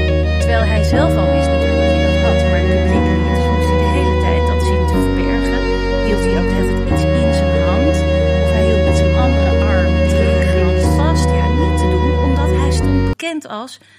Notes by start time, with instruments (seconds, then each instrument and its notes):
Already playing: grand piano D#2 F#4 A#4, sub bass D#2, ambient pad A#3 F#4 C#5
0.07 cello D#3, violin C#5
0.25 cello F#3, violin D#5
0.41 cello D#3, violin C#5
0.59 cello F#3, violin D#5
0.76 cello D#3, violin C#5
0.91 grand piano D#2, sub bass D#2, cello F#3, ambient pad A#3 F#4 C#5, violin C#5
1.26 grand piano C#4
1.61 grand piano A#4
1.94 grand piano C#5
2.28 grand piano A#4
2.60 grand piano F#4
2.94 grand piano D#2, ambient pad B3 B4, violin B4
3.28 grand piano B3
3.61 grand piano B4
3.94 grand piano F#4
4.27 grand piano B4
4.61 grand piano F#4
4.93 sub bass F#1, grand piano F#2, cello F#3, ambient pad A#3 C#5, violin A#4
5.26 grand piano C#4
5.60 grand piano A#4
5.92 grand piano C#5
6.25 grand piano A#4
6.57 grand piano F#4
6.90 grand piano D#2, sub bass D#2, ambient pad F#4, violin C#5
7.22 grand piano C#4
7.55 grand piano A#4
7.87 grand piano C#5
8.20 grand piano A#4
8.54 grand piano F#4
8.86 grand piano D#2, cello F#3
9.20 grand piano C#4
9.52 grand piano A#4
9.85 grand piano C#5
10.20 grand piano A#4
10.52 grand piano F#4
10.83 grand piano D#2, ambient pad B3 B4, violin B4
11.15 grand piano B3
11.47 grand piano B4
11.80 grand piano F#4
12.15 grand piano B4
12.47 grand piano F#4
12.80 sub bass F#1, grand piano F#2, cello F#3, ambient pad A#3 F#4 C#5, violin A#4